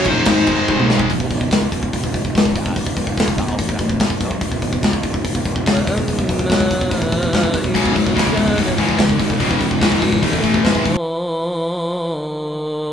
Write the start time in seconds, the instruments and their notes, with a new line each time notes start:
Already playing: distorted electric guitar F#2 C#3 F#3
0.04 picked electric bass A#1, distorted electric guitar F#2 C#3 F#3, lead electric guitar D#4 C5, kick, crash
0.25 picked electric bass G#1, distorted electric guitar G#2 D#3 G#3, kick, snare, crash
0.47 picked electric bass G#1, distorted electric guitar G#2 D#3 G#3, kick, crash
0.68 picked electric bass C2, distorted electric guitar G#2 D#3 G#3, kick
0.80 mid tom
0.90 distorted electric guitar G#2 D#3 G#3, snare
0.99 kick
1.10 picked electric bass C#1, kick, open hi-hat
1.20 kick
1.30 picked electric bass C#1, kick, open hi-hat
1.41 kick
1.51 picked electric bass C#2, kick, snare, open hi-hat
1.61 kick
1.72 picked electric bass C#1, kick, open hi-hat
1.83 kick
1.93 picked electric bass C#1, kick, open hi-hat
2.04 kick
2.14 picked electric bass C#1, kick, open hi-hat
2.25 kick
2.35 picked electric bass C#2, kick, snare, open hi-hat
2.45 kick
2.55 picked electric bass G#1, kick, open hi-hat
2.66 kick
2.76 picked electric bass C#1, kick, open hi-hat
2.86 kick
2.97 picked electric bass C#1, kick, open hi-hat
3.07 kick
3.18 picked electric bass C#2, kick, snare, open hi-hat
3.28 kick
3.38 picked electric bass C#1, kick, open hi-hat
3.48 kick
3.58 picked electric bass A1, kick, open hi-hat
3.69 kick
3.79 picked electric bass A1, kick, open hi-hat
3.89 kick
4.00 picked electric bass G#1, kick, snare, open hi-hat
4.10 kick
4.21 picked electric bass B1, kick, open hi-hat
4.31 kick
4.41 picked electric bass C#1, kick, open hi-hat
4.52 kick
4.62 picked electric bass C#1, kick, open hi-hat
4.73 kick
4.83 picked electric bass C#2, kick, snare, open hi-hat
4.93 kick
5.03 picked electric bass C#1, kick, open hi-hat
5.14 kick
5.25 picked electric bass C#1, kick, open hi-hat
5.35 kick
5.45 picked electric bass C#1, kick, open hi-hat
5.56 kick
5.66 picked electric bass C#2, kick, snare, open hi-hat
5.77 kick
5.87 picked electric bass G#1, kick, open hi-hat
5.98 kick
6.08 picked electric bass C#1, kick, open hi-hat
6.19 kick
6.29 picked electric bass C#1, kick, open hi-hat
6.39 kick
6.50 picked electric bass C#2, kick, snare, open hi-hat
6.60 kick
6.71 picked electric bass C#1, kick, open hi-hat
6.81 kick
6.91 picked electric bass A1, kick, open hi-hat
7.02 kick
7.12 picked electric bass A1, kick, open hi-hat
7.23 kick
7.33 picked electric bass G1, kick, snare, open hi-hat
7.43 kick
7.54 picked electric bass C2, kick, open hi-hat
7.64 kick
7.74 picked electric bass C#1, distorted electric guitar C#2 G#2 C#3, kick, crash
7.86 kick
7.95 picked electric bass C#1, distorted electric guitar C#2 G#2, kick, open hi-hat
8.07 kick
8.15 distorted electric guitar C#2 G#2 C#3, picked electric bass C#2, kick, open hi-hat
8.19 snare
8.27 kick
8.35 picked electric bass C#1, distorted electric guitar C#2 G#2 C#3, kick, open hi-hat
8.48 kick
8.56 picked electric bass C#1, distorted electric guitar C#2 G#2 C#3, kick, open hi-hat
8.68 kick
8.78 picked electric bass C#1, distorted electric guitar C#2 G#2 C#3, kick, open hi-hat
8.89 kick
8.98 distorted electric guitar C#2 G#2 C#3, picked electric bass C#2, kick, snare, open hi-hat
9.09 kick
9.19 picked electric bass G#1, distorted electric guitar C#2 G#2 C#3, kick, open hi-hat
9.30 kick
9.40 picked electric bass C#1, distorted electric guitar C#2 G#2 C#3, kick, open hi-hat
9.51 kick
9.61 picked electric bass C#1, distorted electric guitar C#2 G#2, kick, open hi-hat
9.71 kick
9.81 picked electric bass C#2, distorted electric guitar C#2 G#2 C#3, kick, snare, open hi-hat
9.92 kick
10.02 picked electric bass G#1, distorted electric guitar C#2 G#2 C#3, kick, open hi-hat
10.12 kick
10.22 picked electric bass A1, distorted electric guitar A2 E3 A3, kick, open hi-hat
10.33 kick
10.43 picked electric bass A1, distorted electric guitar A2 E3 A3, kick, open hi-hat
10.54 kick
10.64 picked electric bass G#1, distorted electric guitar G#2 D#3 G#3, kick, snare, open hi-hat
10.75 kick
10.85 picked electric bass B1, distorted electric guitar G#2 D#3 G#3, kick, open hi-hat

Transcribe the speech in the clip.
امنیت بر تو باد که از سعادتمندان هستی. وأما إن كان من المكذبين الضالين